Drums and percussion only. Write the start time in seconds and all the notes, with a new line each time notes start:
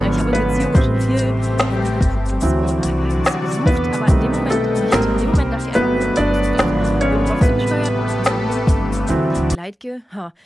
0.18 shaker
0.35 closed hi-hat, shaker
0.60 shaker
0.75 kick, shaker
1.00 shaker
1.17 closed hi-hat, shaker
1.19 shaker
1.43 shaker
1.58 finger snap, snare, shaker
1.85 shaker
2.01 kick, closed hi-hat, shaker
2.26 shaker
2.28 shaker
2.41 shaker
2.67 shaker
2.83 closed hi-hat, shaker
3.10 shaker
3.25 snare, shaker
3.26 finger snap, shaker
3.51 shaker
3.66 kick, closed hi-hat, shaker
3.93 shaker
4.08 kick, shaker
4.34 shaker
4.50 closed hi-hat, shaker
4.52 shaker
4.75 shaker
4.92 finger snap, snare, shaker
5.18 shaker
5.34 kick, closed hi-hat, shaker
5.59 shaker
5.73 shaker
6.01 shaker
6.16 closed hi-hat, shaker
6.44 shaker
6.58 finger snap, snare, shaker
6.84 shaker
7.01 closed hi-hat, shaker
7.26 shaker
7.41 kick, shaker
7.67 shaker
7.83 closed hi-hat, shaker
7.86 shaker
8.08 shaker
8.10 shaker
8.24 finger snap, snare, shaker
8.51 shaker
8.67 kick, closed hi-hat, shaker
8.92 shaker
8.95 shaker
9.07 shaker
9.35 shaker
9.50 closed hi-hat, shaker